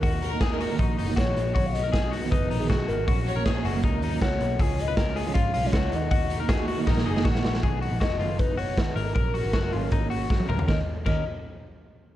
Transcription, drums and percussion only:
0.03 kick loud
0.03 hi-hat pedal medium
0.03 open hi-hat medium
0.22 hi-hat pedal medium
0.22 open hi-hat medium
0.41 kick loud
0.41 snare loud
0.41 hi-hat pedal medium
0.41 open hi-hat medium
0.60 hi-hat pedal medium
0.60 open hi-hat medium
0.79 kick loud
0.79 hi-hat pedal medium
0.79 open hi-hat medium
0.98 hi-hat pedal medium
0.98 open hi-hat medium
1.17 kick loud
1.17 snare loud
1.17 hi-hat pedal medium
1.17 open hi-hat medium
1.36 hi-hat pedal medium
1.36 open hi-hat medium
1.56 kick loud
1.56 hi-hat pedal medium
1.56 open hi-hat medium
1.75 hi-hat pedal medium
1.75 open hi-hat medium
1.93 kick loud
1.93 snare loud
1.93 hi-hat pedal medium
1.93 open hi-hat medium
2.13 hi-hat pedal medium
2.13 open hi-hat medium
2.32 kick loud
2.32 hi-hat pedal medium
2.32 open hi-hat medium
2.51 hi-hat pedal medium
2.51 open hi-hat medium
2.70 kick loud
2.70 snare loud
2.88 hi-hat pedal medium
2.88 open hi-hat medium
3.08 kick loud
3.08 hi-hat pedal medium
3.08 open hi-hat medium
3.26 hi-hat pedal medium
3.26 open hi-hat medium
3.46 kick loud
3.46 snare loud
3.46 hi-hat pedal medium
3.46 open hi-hat medium
3.64 hi-hat pedal medium
3.64 open hi-hat medium
3.83 kick loud
3.83 hi-hat pedal medium
3.83 open hi-hat medium
4.02 hi-hat pedal medium
4.02 open hi-hat medium
4.21 kick loud
4.21 snare loud
4.21 hi-hat pedal medium
4.21 open hi-hat medium
4.40 hi-hat pedal medium
4.40 open hi-hat medium
4.59 kick loud
4.59 hi-hat pedal medium
4.59 open hi-hat medium
4.78 hi-hat pedal medium
4.78 open hi-hat medium
4.97 kick loud
4.97 snare loud
4.97 hi-hat pedal medium
4.97 open hi-hat medium
5.16 hi-hat pedal medium
5.16 open hi-hat medium
5.34 kick loud
5.34 hi-hat pedal medium
5.34 open hi-hat medium
5.54 hi-hat pedal medium
5.54 open hi-hat medium
5.73 kick loud
5.73 snare loud
5.73 hi-hat pedal medium
5.73 open hi-hat medium
5.92 hi-hat pedal medium
5.92 open hi-hat medium
6.11 kick loud
6.11 hi-hat pedal medium
6.11 open hi-hat medium
6.30 hi-hat pedal medium
6.30 open hi-hat medium
6.49 kick loud
6.49 snare loud
6.49 hi-hat pedal medium
6.49 open hi-hat medium
6.68 hi-hat pedal medium
6.68 open hi-hat medium
6.87 kick loud
6.87 snare medium
6.97 snare medium
7.16 snare medium
7.25 kick loud
7.25 snare loud
7.35 snare medium
7.45 snare loud
7.54 snare loud
7.63 kick loud
7.63 closed hi-hat medium
7.82 open hi-hat medium
8.01 kick loud
8.01 snare loud
8.01 closed hi-hat medium
8.21 open hi-hat medium
8.39 kick loud
8.39 closed hi-hat medium
8.58 open hi-hat medium
8.77 kick loud
8.77 snare loud
8.77 closed hi-hat medium
8.97 open hi-hat medium
9.16 kick loud
9.16 closed hi-hat medium
9.35 open hi-hat medium
9.53 kick loud
9.53 snare loud
9.53 closed hi-hat medium
9.73 open hi-hat medium
9.91 kick loud
9.91 closed hi-hat medium
10.11 open hi-hat medium
10.30 kick loud
10.30 snare medium
10.40 high tom medium
10.49 mid tom medium
10.59 floor tom medium
10.68 kick loud
10.68 snare medium
11.06 kick loud
11.06 crash medium

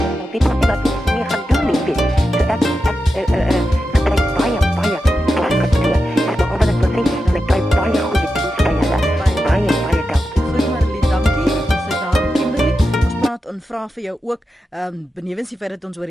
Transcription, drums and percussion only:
0.41 kick loud
0.41 closed hi-hat medium
0.41 tambourine medium
0.62 kick medium
0.62 closed hi-hat medium
0.74 closed hi-hat soft
0.85 snare loud
0.85 closed hi-hat medium
0.85 tambourine loud
0.97 snare soft
1.07 kick medium
1.07 closed hi-hat medium
1.29 closed hi-hat medium
1.29 tambourine medium
1.51 kick medium
1.51 closed hi-hat medium
1.74 snare loud
1.74 closed hi-hat medium
1.74 tambourine medium
1.94 closed hi-hat medium
2.08 snare soft
2.17 kick loud
2.17 closed hi-hat loud
2.17 tambourine medium
2.39 kick medium
2.39 closed hi-hat medium
2.61 snare loud
2.61 closed hi-hat medium
2.61 tambourine medium
2.84 kick medium
2.84 closed hi-hat medium
3.06 kick medium
3.06 closed hi-hat loud
3.06 tambourine medium
3.28 kick medium
3.28 closed hi-hat medium
3.50 snare loud
3.50 closed hi-hat medium
3.50 tambourine medium
3.72 kick medium
3.72 closed hi-hat medium
3.95 kick loud
3.95 closed hi-hat medium
3.95 tambourine medium
4.16 kick medium
4.16 closed hi-hat medium
4.28 closed hi-hat medium
4.39 snare loud
4.39 closed hi-hat medium
4.39 tambourine loud
4.61 kick medium
4.61 closed hi-hat medium
4.72 closed hi-hat medium
4.83 closed hi-hat medium
4.83 tambourine medium
5.05 kick medium
5.05 closed hi-hat medium
5.28 snare loud
5.28 closed hi-hat medium
5.28 tambourine medium
5.50 open hi-hat medium
5.63 snare soft
5.72 kick loud
5.72 closed hi-hat loud
5.72 tambourine medium
5.94 kick medium
5.94 closed hi-hat medium
6.17 snare loud
6.17 closed hi-hat medium
6.17 tambourine medium
6.29 snare soft
6.39 kick medium
6.39 closed hi-hat medium
6.61 kick medium
6.61 closed hi-hat medium
6.61 tambourine medium
6.83 kick medium
6.83 closed hi-hat medium
7.06 snare loud
7.06 closed hi-hat medium
7.06 tambourine medium
7.28 kick loud
7.28 closed hi-hat medium
7.50 kick loud
7.50 closed hi-hat loud
7.50 tambourine medium
7.72 kick medium
7.72 closed hi-hat medium
7.94 snare loud
7.94 closed hi-hat medium
7.94 tambourine medium
8.16 kick medium
8.16 closed hi-hat medium
8.27 closed hi-hat medium
8.38 closed hi-hat loud
8.38 tambourine medium
8.60 kick medium
8.60 closed hi-hat medium
8.82 snare loud
8.82 closed hi-hat medium
8.82 tambourine medium
9.04 closed hi-hat medium
9.16 snare soft
9.26 kick loud
9.26 closed hi-hat loud
9.26 tambourine medium
9.48 kick medium
9.48 closed hi-hat medium
9.70 snare loud
9.70 closed hi-hat medium
9.70 tambourine loud
9.92 kick medium
9.92 closed hi-hat medium
10.14 kick medium
10.14 closed hi-hat medium
10.14 tambourine medium
10.36 kick medium
10.36 closed hi-hat medium
10.59 snare loud
10.59 closed hi-hat medium
10.59 tambourine medium
10.81 kick medium
10.81 closed hi-hat medium
11.03 kick loud
11.03 closed hi-hat loud
11.03 tambourine medium
11.24 kick medium
11.24 closed hi-hat medium
11.47 snare loud
11.47 closed hi-hat medium
11.47 tambourine loud
11.59 snare soft
11.69 kick medium
11.69 closed hi-hat medium
11.91 closed hi-hat medium
11.91 tambourine medium
12.12 kick medium
12.12 closed hi-hat medium
12.35 snare loud
12.35 closed hi-hat medium
12.35 tambourine medium
12.57 closed hi-hat medium
12.79 kick loud
12.79 closed hi-hat loud
12.79 tambourine medium
13.01 kick medium
13.01 closed hi-hat medium
13.23 snare loud
13.23 closed hi-hat medium
13.23 tambourine medium

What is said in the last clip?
dan weet ons nie wat ons mee gaan doen nie, weet. Ja. So ek ek uh, uh, gebruik baie baie die poskantoor. Dis maar wat ek wil sê, dankie. ek kry baie goeie diens by hulle. Baie baie, baie dankie. Goed Marlie, dankie. Dis sy's daar op Kimberley. Ons praat en vra vir jou ook ehm um, benewens die feit dat ons oor